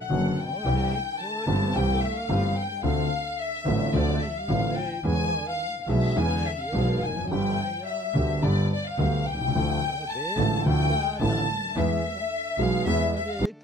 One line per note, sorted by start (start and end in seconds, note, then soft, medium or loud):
0.00 0.38 F#5 medium
0.10 0.33 F#1 medium
0.10 0.33 F#2 medium
0.10 0.33 D3 medium
0.10 0.33 F#3 medium
0.10 0.33 B3 medium
0.10 0.33 F#4 medium
0.39 1.20 G5 medium
0.64 0.87 C2 medium
0.64 0.88 C2 medium
0.64 0.88 C3 medium
0.64 0.88 E3 medium
0.64 0.88 G3 medium
0.64 0.88 C4 medium
0.64 0.88 G4 medium
1.20 1.75 A5 medium
1.47 1.70 G1 medium
1.47 1.70 G2 medium
1.47 1.70 E3 medium
1.47 1.70 G3 medium
1.47 1.70 C4 medium
1.47 1.70 G4 medium
1.74 1.97 C2 medium
1.74 1.98 C2 medium
1.74 1.98 C3 medium
1.74 1.98 E3 medium
1.74 1.98 G3 medium
1.74 1.98 C4 medium
1.74 1.98 G4 medium
1.74 2.02 G5 medium
2.03 2.16 E5 medium
2.17 2.57 F5 medium
2.29 2.52 G1 medium
2.29 2.52 G2 medium
2.29 2.52 E3 medium
2.29 2.52 G3 medium
2.29 2.52 C4 medium
2.29 2.52 G4 medium
2.57 2.84 G5 medium
2.83 3.06 D2 medium
2.83 3.06 D3 medium
2.83 3.07 A3 medium
2.83 3.06 C4 medium
2.83 3.07 F4 medium
2.83 3.36 F5 medium
3.39 3.94 E5 medium
3.65 3.89 A1 loud
3.65 3.89 A1 medium
3.65 3.89 A2 medium
3.65 3.89 D3 medium
3.65 3.89 A3 medium
3.65 3.89 C4 medium
3.65 3.90 F4 medium
3.93 4.17 D2 loud
3.93 4.17 D2 medium
3.93 4.17 D3 medium
3.93 4.17 A3 medium
3.93 4.17 C4 medium
3.93 4.17 F4 medium
3.93 4.22 D5 medium
4.23 4.36 E5 medium
4.36 4.77 F5 medium
4.48 4.72 A1 medium
4.48 4.72 A2 medium
4.48 4.72 D3 medium
4.48 4.73 A3 medium
4.48 4.73 C4 medium
4.48 4.73 F4 medium
4.77 5.05 G5 medium
5.04 5.28 E2 medium
5.04 5.28 E3 medium
5.04 5.28 G#3 medium
5.04 5.28 B3 medium
5.04 5.28 G#4 medium
5.04 5.44 G#5 medium
5.48 5.80 F5 medium
5.81 5.88 F5 medium
5.88 6.12 B1 medium
5.88 6.12 B2 medium
5.88 6.12 E3 medium
5.88 6.12 G#3 medium
5.88 6.12 B3 medium
5.88 6.13 G#4 medium
5.88 6.18 E5 medium
6.16 6.40 E2 medium
6.16 6.40 E3 medium
6.16 6.40 G#3 medium
6.16 6.41 B3 medium
6.16 6.40 G#4 medium
6.16 6.46 G#5 medium
6.47 6.60 E5 medium
6.60 7.02 F5 medium
6.73 6.97 B1 medium
6.73 6.98 B1 medium
6.73 6.98 B2 medium
6.73 6.97 E3 medium
6.73 6.97 G#3 medium
6.73 6.97 B3 medium
6.73 6.97 G#4 medium
7.01 7.29 F1 soft
7.01 7.31 G#5 medium
7.09 7.16 E2 soft
7.17 7.23 F2 medium
7.24 7.30 F#2 medium
7.29 7.53 G1 medium
7.29 7.54 G1 medium
7.29 7.54 G2 medium
7.29 7.54 D3 medium
7.29 7.54 G3 medium
7.29 7.54 B3 medium
7.29 7.55 G4 medium
7.29 7.82 G5 medium
7.87 8.43 E5 medium
8.14 8.38 D2 medium
8.14 8.38 D3 medium
8.14 8.39 G3 medium
8.14 8.38 B3 medium
8.14 8.39 G4 medium
8.41 8.65 G1 medium
8.41 8.66 G1 medium
8.41 8.66 G2 medium
8.41 8.66 D3 medium
8.41 8.66 G3 medium
8.41 8.66 B3 medium
8.41 8.66 G4 medium
8.41 8.71 D5 medium
8.73 8.85 D5 medium
8.86 9.27 F5 medium
8.98 9.21 D2 medium
8.98 9.22 D2 medium
8.98 9.22 D3 medium
8.98 9.22 G3 medium
8.98 9.22 B3 medium
8.98 9.22 G4 medium
9.25 9.52 C2 medium
9.25 10.10 G5 loud
9.35 9.41 B1 soft
9.41 9.47 C2 medium
9.48 9.54 C#2 medium
9.53 9.77 D2 medium
9.53 9.78 D2 medium
9.53 9.78 D3 medium
9.53 9.78 F3 medium
9.53 9.78 A3 medium
9.53 9.78 E4 medium
10.11 10.66 A5 medium
10.37 10.60 A1 loud
10.37 10.61 A1 medium
10.37 10.61 A2 medium
10.37 10.61 D3 medium
10.37 10.61 F3 medium
10.37 10.61 A3 medium
10.37 10.61 E4 medium
10.65 10.88 D2 medium
10.65 10.89 D2 medium
10.65 10.89 D3 medium
10.65 10.89 F3 medium
10.65 10.89 A3 medium
10.65 10.89 E4 medium
10.65 11.17 G5 loud
11.20 11.43 A1 medium
11.20 11.44 A1 medium
11.20 11.44 A2 medium
11.20 11.44 D3 medium
11.20 11.44 F3 medium
11.20 11.44 A3 medium
11.20 11.44 E4 medium
11.20 11.76 A5 medium
11.76 11.99 E2 medium
11.76 11.99 E3 medium
11.76 11.99 G#3 medium
11.76 11.99 B3 medium
11.76 11.99 G#4 medium
11.76 12.59 E5 medium
12.57 12.81 B1 medium
12.57 12.82 B1 medium
12.57 12.82 B2 medium
12.57 12.82 E3 medium
12.57 12.82 G#3 medium
12.57 12.82 B3 medium
12.57 12.82 G#4 medium
12.62 12.87 F5 medium
12.85 13.08 E2 medium
12.85 13.09 E2 medium
12.85 13.09 E3 medium
12.85 13.09 G#3 medium
12.85 13.10 B3 medium
12.85 13.09 G#4 medium
12.85 13.13 E5 loud
13.15 13.27 E5 medium
13.29 13.46 F5 medium
13.39 13.46 B1 medium
13.39 13.46 B2 medium
13.39 13.46 E3 medium
13.39 13.46 G#3 medium
13.39 13.46 B3 medium
13.39 13.46 G#4 medium